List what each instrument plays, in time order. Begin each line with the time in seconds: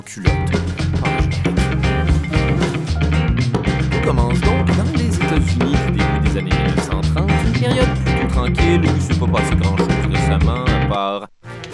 0.26 fingered electric bass F1, clean electric guitar D3 D#3 G4, muted clean electric guitar stroke, kick, closed hi-hat, shekere
0.41 high conga
0.52 clean electric guitar C3, muted clean electric guitar stroke, snare, closed hi-hat, high conga, claves, shekere
0.67 snare, closed hi-hat
0.79 fingered electric bass F1, clean electric guitar D#3, muted clean electric guitar stroke, snare, closed hi-hat, shekere
0.93 muted clean electric guitar stroke, snare, high conga
1.05 clean electric guitar D3 D#3 G#3 C4 G4, muted fingered electric bass stroke, closed hi-hat, high conga, claves, shekere
1.19 fingered electric bass F1, clean electric guitar D#3, muted clean electric guitar stroke, kick
1.31 closed hi-hat, claves, shekere
1.45 clean electric guitar F3, muted clean electric guitar stroke, high conga
1.57 fingered electric bass C2, clean electric guitar D#3 G#3 C4 G4, kick, snare, closed hi-hat, shekere
1.72 clean electric guitar D#3, muted clean electric guitar stroke
1.83 clean electric guitar D#3 G#3 C4 G4, muted clean electric guitar stroke, closed hi-hat, high conga, claves, shekere
1.98 fingered electric bass D#2
2.09 clean electric guitar D3, muted clean electric guitar stroke, kick, closed hi-hat, high conga, shekere
2.23 muted clean electric guitar stroke, claves
2.34 fingered electric bass C2, clean electric guitar D#3 A#3 C4 G4, kick, closed hi-hat, shekere
2.49 clean electric guitar D3, high conga
2.60 muted clean electric guitar stroke, snare, closed hi-hat, high conga, claves, shekere
2.75 clean electric guitar D#3
2.87 fingered electric bass D#2, muted clean electric guitar stroke, closed hi-hat, shekere
3.01 clean electric guitar D3, muted clean electric guitar stroke, snare, high conga
3.13 clean electric guitar D#3 A#3 C4, closed hi-hat, high conga, claves, shekere
3.28 fingered electric bass A#2, muted clean electric guitar stroke, kick
3.38 clean electric guitar C3, closed hi-hat, claves, shekere
3.53 muted clean electric guitar stroke, high conga
3.65 fingered electric bass C2, clean electric guitar D3 D#3 A#3 C4 G4, kick, snare, closed hi-hat, shekere
3.79 clean electric guitar D#3, muted clean electric guitar stroke, snare, closed hi-hat
3.91 clean electric guitar D#3 A#3 C4, muted clean electric guitar stroke, closed hi-hat, high conga, claves, shekere
4.03 fingered electric bass C2, clean electric guitar D#3
4.17 muted clean electric guitar stroke, kick, closed hi-hat, high conga, shekere
4.31 clean electric guitar F3, muted clean electric guitar stroke, snare, claves
4.42 fingered electric bass F2, clean electric guitar D3 D#3 G#3 C4 G4, kick, closed hi-hat, shekere
4.59 high conga
4.68 clean electric guitar C3, muted clean electric guitar stroke, snare, closed hi-hat, high conga, claves, shekere
4.85 snare, closed hi-hat
4.95 fingered electric bass F2, clean electric guitar D#3, muted clean electric guitar stroke, closed hi-hat, shekere
5.09 muted clean electric guitar stroke, snare, high conga
5.20 clean electric guitar D3 D#3 G#3 C4 G4, muted fingered electric bass stroke, closed hi-hat, high conga, claves, shekere
5.36 fingered electric bass F2, clean electric guitar D#3, kick
5.48 closed hi-hat, claves, shekere
5.61 clean electric guitar F3, muted clean electric guitar stroke, high conga
5.73 fingered electric bass C2, clean electric guitar D#3 G#3 C4 G4, kick, snare, closed hi-hat, shekere
5.86 clean electric guitar F3, muted clean electric guitar stroke
5.99 clean electric guitar D#3 G#3 C4 G4, closed hi-hat, high conga, claves, shekere
6.14 fingered electric bass D2
6.25 clean electric guitar D3, muted clean electric guitar stroke, kick, snare, closed hi-hat, high conga, shekere
6.39 muted clean electric guitar stroke, claves
6.51 fingered electric bass C2, clean electric guitar D#3 A#3 C4 G4, kick, closed hi-hat, shekere
6.66 clean electric guitar D3, snare, high conga
6.76 muted clean electric guitar stroke, snare, closed hi-hat, high conga, claves, shekere
6.92 clean electric guitar D#3, kick
7.03 fingered electric bass D#2, muted clean electric guitar stroke, closed hi-hat, shekere
7.17 clean electric guitar D3, muted clean electric guitar stroke
7.28 clean electric guitar D#3 A#3 C4 G4, open hi-hat, high conga, claves, shekere
7.43 fingered electric bass A#2, muted clean electric guitar stroke, kick, snare
7.55 clean electric guitar C3, closed hi-hat, claves, shekere
7.69 muted clean electric guitar stroke, high conga
7.80 fingered electric bass C2, clean electric guitar D3 D#3 A#3 C4 G4, kick, snare, closed hi-hat, shekere
7.94 muted clean electric guitar stroke, closed hi-hat
8.06 clean electric guitar D#3 A#3 C4 G4, closed hi-hat, high conga, claves, shekere
8.22 fingered electric bass C2, clean electric guitar C3
8.32 muted clean electric guitar stroke, kick, closed hi-hat, high conga, shekere
8.46 clean electric guitar F3, muted clean electric guitar stroke, claves
8.57 fingered electric bass F2, clean electric guitar D3 D#3 G#3 C4 G4, kick, closed hi-hat, shekere
8.75 high conga
8.84 clean electric guitar C3, muted clean electric guitar stroke, snare, closed hi-hat, high conga, claves, shekere
9.00 closed hi-hat
9.10 fingered electric bass F2, clean electric guitar D#3, muted clean electric guitar stroke, closed hi-hat, shekere
9.25 muted clean electric guitar stroke, high conga
9.36 clean electric guitar D3 D#3 G#3 C4 G4, muted fingered electric bass stroke, closed hi-hat, high conga, claves, shekere
9.51 fingered electric bass F2, clean electric guitar D#3, muted clean electric guitar stroke, kick
9.63 closed hi-hat, claves, shekere
9.77 clean electric guitar F3, muted clean electric guitar stroke, high conga
9.89 fingered electric bass C2, clean electric guitar D#3 G#3 C4 G4, kick, snare, closed hi-hat, shekere
10.03 clean electric guitar D#3, muted clean electric guitar stroke
10.14 clean electric guitar D#3 G#3 C4 G4, closed hi-hat, high conga, claves, shekere
10.29 fingered electric bass D#2
10.41 clean electric guitar D3, muted clean electric guitar stroke, kick, closed hi-hat, high conga, shekere
10.56 muted clean electric guitar stroke, claves
10.67 fingered electric bass C2, clean electric guitar D#3 A#3 C4 G4, kick, closed hi-hat, shekere
10.82 clean electric guitar D3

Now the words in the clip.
culottes. Par le générique. Tout commence donc dans les États-Unis du début des années 1930, une période plutôt tranquille où il s'est pas passé grand-chose récemment, à part